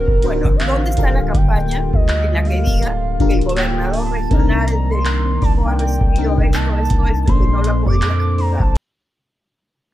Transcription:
Already playing: D3 C4 D4 F#4 A#4 C5
0.08 D1, kick
0.22 D3 D4 F#4 A#4 C5, closed hi-hat
0.45 A1, kick
0.56 E5, closed hi-hat
0.60 C4 F5, clap
0.97 D1 D3 G3 A#3 D4 F4 G4 A4 A#4, kick, closed hi-hat
1.34 D1 D3 G5, kick, closed hi-hat
1.71 closed hi-hat
1.93 D2 D#5, kick
2.08 F4, clap, closed hi-hat
2.45 G4 F5, open hi-hat
2.67 D1 A4, kick
2.83 A#3 F4 A4, closed hi-hat
3.20 D1 D3 D4 F4 G4 A4 A#4 F5, kick, closed hi-hat
3.31 closed hi-hat
3.41 closed hi-hat
3.49 closed hi-hat
3.56 A#3 G5, clap, closed hi-hat
3.93 A5, open hi-hat
4.31 C2 C3 D#3 C4 D4 D#4 A4 D5 A#5, kick, closed hi-hat
4.39 A#4
4.68 closed hi-hat
4.91 C6
5.05 A#4, clap, closed hi-hat
5.42 C2 D5 A5, kick, open hi-hat
5.65 G5
5.79 D#4 A#4 D5, closed hi-hat
6.01 C2, kick
6.16 C3 C4 D4 D#4 A#4, closed hi-hat
6.38 C2, kick
6.53 D#4 A5, clap, closed hi-hat
6.90 C2, kick, closed hi-hat
7.27 A#1 A#2 A#3 C#4 A4 C5 D5 C6, kick, closed hi-hat
7.35 D4
7.64 closed hi-hat
7.86 F2 D6, kick
8.01 A4, clap, closed hi-hat
8.38 C5 A#5, open hi-hat
8.60 A#1 A5, kick

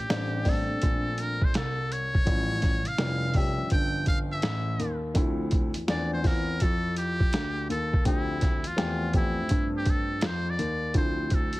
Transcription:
Already playing: G4
0.09 A1 G3 A3 C4 D4, snare, closed hi-hat
0.44 G3 A3 C4 D4, kick, snare, open hi-hat
0.49 A4
0.70 A#1
0.82 A#1, kick, closed hi-hat
1.18 A#4, closed hi-hat
1.42 C5, kick
1.54 C2 A4, snare, closed hi-hat
1.92 C#5, closed hi-hat
2.15 kick
2.25 A1 F3 G3 C#4 E4, kick, closed hi-hat
2.62 kick, snare, closed hi-hat
2.85 F1 F5, closed hi-hat
2.98 F1 F3 G3 C#4 E4, snare, closed hi-hat
3.34 F3 G3 C#4 G4 E5, kick, open hi-hat
3.58 G1
3.70 G1 G5, kick, closed hi-hat
4.06 F5, kick, closed hi-hat
4.32 E5
4.42 A1, snare, closed hi-hat
4.79 D#2, closed hi-hat
5.14 D2 F3 A3 C4 E4, kick, closed hi-hat
5.51 kick, closed hi-hat
5.74 E2, closed hi-hat
5.87 E2 F3 A3 C4 D4 D5, snare, closed hi-hat
6.13 C5
6.23 C4 E4 F4 A#4, kick, snare, open hi-hat
6.60 F2 A4, kick, closed hi-hat
6.96 G4, closed hi-hat
7.20 kick
7.33 D2, snare, closed hi-hat
7.69 D#2 A4, closed hi-hat
7.93 kick
8.05 D2 F3 A3 C4 E4 G4, kick, closed hi-hat
8.41 kick, snare, closed hi-hat
8.64 E2 F4, closed hi-hat
8.76 E2 F3 A3 C4 G4, snare, closed hi-hat
9.13 F3 A3 C4 E4 G4, kick, closed hi-hat
9.39 G2
9.49 G2, kick, closed hi-hat
9.77 G4
9.86 kick, closed hi-hat
9.90 A4
10.21 F2, snare, closed hi-hat
10.26 C5
10.50 D5
10.58 D#2, closed hi-hat
10.94 D2 F3 A3 C4 E4 C5, kick, closed hi-hat
11.30 kick, closed hi-hat
11.34 A4
11.53 F2, closed hi-hat

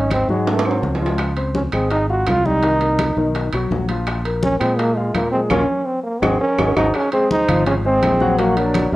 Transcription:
Already playing: G#1 D#4 D#5
0.10 C4, high bongo, high conga, high timbale, claves
0.28 G#2 F#3 G#3 F#4, high bongo, high conga
0.47 A3, high bongo, high conga, high timbale
0.59 high timbale
0.65 F#3 C4 C5, high conga, claves
0.71 high timbale
0.82 C#2, high bongo, low bongo, high conga
0.95 low timbale
1.01 F3 F4, high bongo
1.06 low timbale
1.18 high bongo, high conga, high timbale, claves
1.37 C4 C5, high bongo, high conga, high timbale
1.55 C#4, high bongo, high conga
1.72 G#1 G#3 C4 G#4, high bongo, high conga, high timbale, claves
1.90 D#4, high bongo, high conga, high timbale
2.09 F4 F#4 F5, high conga
2.26 C2 F4, high bongo, low bongo, high conga, high timbale, low timbale, claves
2.45 G3 D#4 G4, high bongo, high conga
2.63 D#3 D#4, high bongo, high conga, high timbale
2.81 A#3 A#4, high bongo, high conga, high timbale
2.99 high bongo, high conga, high timbale, claves
3.17 B1 D#3 D#4, high bongo, high conga
3.35 high bongo, high conga, high timbale
3.53 B1 F#3 F#4, high conga, high timbale, claves
3.71 A#1, high bongo, low bongo, high conga
3.89 F3 F4, high bongo, high timbale
4.07 high bongo, high conga, high timbale, claves
4.25 A#3 A#4, high bongo, high conga, high timbale
4.43 C#4, high bongo, high conga
4.60 A#2 G#3 C4 G#4, high bongo, high conga, high timbale, claves
4.78 A#3, high bongo, high conga, high timbale
4.96 G#3 F4 F5, high conga
5.14 A#2 A#3, high bongo, low bongo, high conga, high timbale, claves
5.31 G#3 C4 G#4, high bongo
5.50 A#1 A#3 C#4 F4, high bongo, high conga, high timbale, claves
5.85 C4
6.03 A#3
6.21 G#1 C4 D#4 F#4 G#4, high bongo, high conga, high timbale, claves
6.41 C#4 A#4
6.58 G#1 D#4 F#4 G#4, high bongo, high conga, high timbale, claves
6.77 G#1 D#4 F#4 G#4 C5, high bongo, high conga, high timbale, claves
6.94 C#4 G#4, high bongo, high conga, high timbale, claves
7.12 G#3 C4 G#4 C5, high bongo, high conga, high timbale
7.31 D#4 C5, high bongo, high conga
7.49 G#1 F3 F4 F5, high bongo, high conga, low conga, high timbale, claves
7.67 C#4 G#4, high bongo, high timbale
7.85 G#3 C4 G#4 C5, high conga
8.02 A#1, high bongo, low bongo, high conga, high timbale, low timbale, claves
8.20 F#3 F#4 F#5, high bongo, high conga
8.39 F#3 A#3 F#4 F#5, high bongo, high conga, high timbale
8.57 F#3 A#3 D4 A#4 D5, high bongo, high conga, high timbale
8.74 high bongo, high conga, high timbale, claves
8.92 F#2

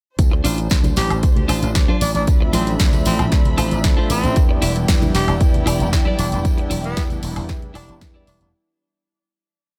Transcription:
0.19 D2 D4 C5, kick, closed hi-hat, tambourine
0.31 muted clean electric guitar stroke
0.44 A1 D4 F4 C5, open hi-hat, tambourine
0.58 closed hi-hat, tambourine
0.70 D2, muted clean electric guitar stroke, kick, snare, closed hi-hat, tambourine
0.84 closed hi-hat, tambourine, high conga, low conga
0.96 A1 G4, snare, open hi-hat, tambourine
1.10 A1, closed hi-hat, tambourine, high woodblock
1.22 muted clean electric guitar stroke, kick, closed hi-hat, tambourine
1.36 closed hi-hat, low conga
1.48 A1 D4 F4 C5, open hi-hat, tambourine, high woodblock
1.62 A1, closed hi-hat, tambourine
1.75 kick, snare, closed hi-hat, tambourine
1.88 D4 F4 C5, high conga
2.01 A1 D4, open hi-hat, tambourine
2.14 A1 D4, muted clean electric guitar stroke, closed hi-hat, tambourine
2.26 D2 F3 A3 C4 D4 E5 B5, kick, closed hi-hat, tambourine
2.40 muted clean electric guitar stroke
2.53 A1 C4 D4 F4 C5, open hi-hat, tambourine, high conga
2.67 closed hi-hat, tambourine
2.79 D2, muted clean electric guitar stroke, kick, snare, closed hi-hat, tambourine
2.93 closed hi-hat, tambourine, low conga
3.05 A1 C4, open hi-hat, tambourine
3.19 A1, closed hi-hat, tambourine, high woodblock
3.31 D2, muted clean electric guitar stroke, kick, snare, closed hi-hat, tambourine
3.45 closed hi-hat, low conga
3.57 A1 D4 F4 C5, open hi-hat, tambourine, high woodblock
3.71 A1, closed hi-hat, tambourine
3.84 D2 F3 A3 C4 D4 E5, kick, snare, closed hi-hat, tambourine
3.97 D4 F4 C5
4.10 A1 C4, open hi-hat, tambourine
4.23 A1, muted clean electric guitar stroke, closed hi-hat, tambourine
4.36 E2 E3 G3 B3 D4 E4 D5 G5, kick, closed hi-hat, tambourine
4.49 muted clean electric guitar stroke
4.62 E1 E4 G4 E5, open hi-hat, tambourine
4.76 closed hi-hat, tambourine
4.88 E2, muted clean electric guitar stroke, kick, snare, closed hi-hat, tambourine
5.02 closed hi-hat, tambourine, high conga, low conga
5.15 E1 G4, snare, open hi-hat, tambourine
5.28 E1, closed hi-hat, tambourine, high woodblock
5.40 E2, muted clean electric guitar stroke, kick, closed hi-hat, tambourine
5.54 closed hi-hat, low conga
5.66 E1 E3 G3 B3 D4 E4 G4 D5, open hi-hat, tambourine, high woodblock
5.80 E1, closed hi-hat, tambourine
5.93 E2, kick, snare, closed hi-hat, tambourine
6.05 E4 G4 D5, high conga
6.19 E1 D4, open hi-hat, tambourine
6.31 E1 D4, muted clean electric guitar stroke, closed hi-hat, tambourine
6.44 E2 E3 G3 B3 D4 E4, kick, closed hi-hat, tambourine
6.58 muted clean electric guitar stroke, closed hi-hat
6.70 E1 E4 G4 D5, open hi-hat, tambourine, high conga
6.84 B3, closed hi-hat, tambourine
6.96 E2, muted clean electric guitar stroke, kick, snare, closed hi-hat, tambourine
7.10 closed hi-hat, tambourine, low conga
7.23 E1, open hi-hat, tambourine
7.36 E1, open hi-hat, high woodblock
7.48 E2, muted clean electric guitar stroke, kick, snare, closed hi-hat, tambourine
7.62 closed hi-hat, low conga
7.74 E1 D4 E4 G4 D5, open hi-hat, tambourine, high woodblock
7.89 E1, closed hi-hat, tambourine
8.01 E2 E3 G3 B3 D4 E4, kick, snare, closed hi-hat, tambourine
8.14 E4 G4 D5
8.27 E1 D4, open hi-hat, tambourine
8.40 E1 D4, muted clean electric guitar stroke, closed hi-hat

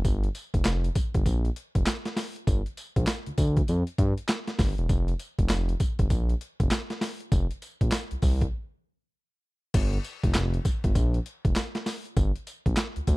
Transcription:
0.05 G1, kick, closed hi-hat, tambourine
0.23 closed hi-hat
0.35 closed hi-hat, tambourine
0.54 F1, kick, closed hi-hat
0.65 F1, snare, clap, closed hi-hat, tambourine
0.84 closed hi-hat
0.95 kick, closed hi-hat, tambourine
1.14 G1, kick, closed hi-hat
1.26 A#1, kick, closed hi-hat, tambourine
1.45 closed hi-hat
1.56 closed hi-hat
1.75 F1, kick, closed hi-hat
1.86 snare, clap, closed hi-hat, tambourine
2.05 snare, closed hi-hat
2.17 snare, open hi-hat, tambourine
2.36 closed hi-hat
2.47 G1, kick, closed hi-hat, tambourine
2.66 closed hi-hat
2.77 closed hi-hat, tambourine
2.96 A#1, kick, closed hi-hat
3.07 snare, clap, closed hi-hat, tambourine
3.26 D2, closed hi-hat
3.38 D2, kick, closed hi-hat, tambourine
3.57 kick, closed hi-hat
3.68 F2, closed hi-hat, tambourine
3.87 closed hi-hat
3.98 G2, kick, closed hi-hat
4.18 closed hi-hat
4.28 snare, clap, closed hi-hat, tambourine
4.47 snare, closed hi-hat
4.59 G1, kick, snare, open hi-hat, tambourine
4.78 E1, closed hi-hat
4.89 F1, kick, closed hi-hat, tambourine
5.08 closed hi-hat
5.19 closed hi-hat, tambourine
5.39 F1, kick, closed hi-hat
5.49 F1, snare, clap, closed hi-hat, tambourine
5.69 closed hi-hat
5.80 kick, closed hi-hat, tambourine
5.99 G1, kick, closed hi-hat
6.10 A#1, kick, closed hi-hat, tambourine
6.29 closed hi-hat
6.41 closed hi-hat
6.60 F1, kick, closed hi-hat
6.71 snare, clap, closed hi-hat, tambourine
6.90 snare, closed hi-hat
7.01 snare, open hi-hat, tambourine
7.20 closed hi-hat
7.32 F1, kick, closed hi-hat, tambourine
7.51 closed hi-hat
7.62 closed hi-hat, tambourine
7.81 A#1, kick, closed hi-hat
7.92 snare, clap, closed hi-hat, tambourine
8.11 C2, closed hi-hat
8.22 C2, kick, open hi-hat, tambourine
8.41 kick, closed hi-hat
9.74 G1, kick, closed hi-hat, crash, tambourine
9.93 closed hi-hat
10.04 closed hi-hat, tambourine
10.23 F1, kick, closed hi-hat
10.34 F1, snare, clap, closed hi-hat, tambourine
10.54 closed hi-hat
10.65 kick, closed hi-hat, tambourine
10.84 G1, kick, closed hi-hat
10.95 A#1, kick, closed hi-hat, tambourine
11.14 closed hi-hat
11.26 closed hi-hat
11.45 F1, kick, closed hi-hat
11.56 snare, clap, closed hi-hat, tambourine
11.75 snare, closed hi-hat
11.86 snare, open hi-hat, tambourine
12.06 closed hi-hat
12.17 G1, kick, closed hi-hat, tambourine
12.36 closed hi-hat
12.47 closed hi-hat, tambourine
12.66 A#1, kick, closed hi-hat
12.77 snare, clap, closed hi-hat, tambourine
12.96 D2, closed hi-hat
13.07 D2, kick, closed hi-hat, tambourine

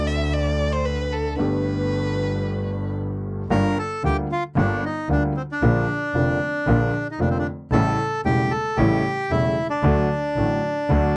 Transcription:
Already playing: D2 D3 A3 C4 F#4
0.07 E5
0.34 D5
0.73 C5
0.86 B4
1.13 A4
1.36 G1 G2 D3 A3 B3 B4
1.41 G4
3.50 G1 G2 D3 G3 A#3 F4 A#4
3.79 A4
4.04 D2 D3 G3 A#3 F4 G4
4.32 F4
4.56 G1 G2 D3 G3 A#3 D4 F4
4.85 D#4
5.08 D2 D3 G3 A#3 D4 F4
5.37 C4
5.52 D4
5.61 A#1 A#2 D3 F3 A#3 F4
6.14 F1 F2 D3 F3 A#3 F4
6.67 A#1 A#2 D3 F3 A#3 F4
7.11 D#4
7.19 F1 F2 D3 F3 A#3 D4 F4
7.30 C4
7.39 D4
7.71 A1 A2 C#3 G3 A3 E4 A4
8.25 E1 E2 C#3 G3 A3 E4 G4
8.51 A4
8.77 A1 A2 C#3 G3 A3 E4 G4
9.31 E1 E2 C#3 G3 A3 E4
9.70 D4
9.83 D2 D3 F#3 A3 F#4
10.36 A1 A2 D3 F#3 A3 F#4
10.89 D2 D3 F#3 A3 F#4

